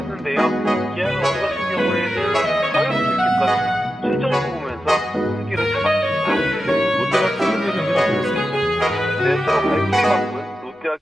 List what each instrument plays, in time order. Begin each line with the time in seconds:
Already playing: upright bass D#2
0.19 upright bass E2
0.36 grand piano G#3 B3 D#4 F#4 B4, trumpet section F#4 G#4 B4 D#5
0.47 upright bass F#2
0.65 grand piano G#3 B3 D#4 F#4 C#5, trumpet section F#4 G#4 B4 D#5
0.75 upright bass G#2
1.03 upright bass C#2, saxophone section B4
1.18 trumpet section E4 G#4 B4 C#5, saxophone section C5 C#5
1.31 upright bass E2, saxophone section D#5
1.51 saxophone section C#5
1.59 upright bass F#2
1.76 grand piano G#3 B3 C#4 E4 B4, saxophone section B4
1.87 upright bass G#2
2.06 saxophone section A#4
2.15 upright bass E2, saxophone section G#4
2.33 trumpet section E4 G#4 B4 C#5, saxophone section E5, muted upright bass stroke
2.44 upright bass D#2, saxophone section D#5
2.62 saxophone section C#5
2.72 upright bass C#2, saxophone section D#5
2.89 grand piano G#3 B3 C#4 E4 B4, saxophone section E5
3.01 upright bass B1
3.19 saxophone section F#5
3.28 upright bass G#1
3.46 trumpet section F#4 G#4 B4 D#5
3.57 upright bass A#1
3.85 upright bass B1
4.02 grand piano G#3 B3 D#4 F#4 B4
4.13 upright bass C#2
4.30 trumpet section F#4 G#4 B4 C#5
4.41 upright bass D#2
4.69 upright bass E2
4.87 trumpet section F#4 G#4 B4 D#5
4.97 upright bass F#2
5.14 grand piano G#3 B3 D#4 F#4 B4
5.25 upright bass G#2
5.54 upright bass D#2, saxophone section A#4
5.74 saxophone section C#5
5.81 upright bass G2
5.85 saxophone section D#5
6.03 saxophone section C#5
6.10 upright bass D#2
6.27 grand piano G3 C#4 D#4 E4 A#4, saxophone section B4, muted upright bass stroke
6.37 upright bass C#2
6.53 saxophone section A4, muted upright bass stroke
6.58 saxophone section A#4
6.65 upright bass A#1, grand piano G3 C#4 D#4 E4 A#4, saxophone section C#5
6.93 upright bass C#2
7.11 trumpet section E4 G4 C#5 D#5, saxophone section B4
7.21 upright bass B1, saxophone section A#4
7.39 grand piano G3 C#4 D#4 E4 C#5, trumpet section E4 G4 C#5 E5, saxophone section G4
7.49 upright bass A#1, saxophone section A#4
7.68 saxophone section D#5
7.77 upright bass G#1, saxophone section C#5
7.95 trumpet section F#4 G#4 B4 D#5
8.05 upright bass B1, grand piano G#3 B3 D#4 F#4 B4
8.23 saxophone section B4, muted upright bass stroke
8.34 upright bass C#2, saxophone section G#4
8.53 saxophone section G#4
8.62 upright bass E2
8.79 trumpet section F#4 G#4 B4 D#5, saxophone section A#4
8.90 upright bass G#2, saxophone section B4
9.08 saxophone section B4
9.18 upright bass C#2, saxophone section F#4
9.36 saxophone section G4
9.46 upright bass D#2, trumpet section E4 G4 C#5 D#5
9.64 grand piano G3 C#4 D#4 E4 A#4
9.74 upright bass G2
9.92 trumpet section F#4 G#4 B4 F#5
10.02 upright bass G#1, grand piano G#3 B3 D#4 F#4 B4, saxophone section G#3 D#4 F#4 B4, trumpet section F#4 G#4 B4 D#5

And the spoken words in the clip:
했는데요. 기아가 오늘 같은 경우에는 4회부터 6회까지 7점을 뽑으면서 승기를 잡았습니다. 예. 롯데와 키움의 경기는 어떻게 됐습니까? 네, 서로 갈 길이 바쁜 롯데와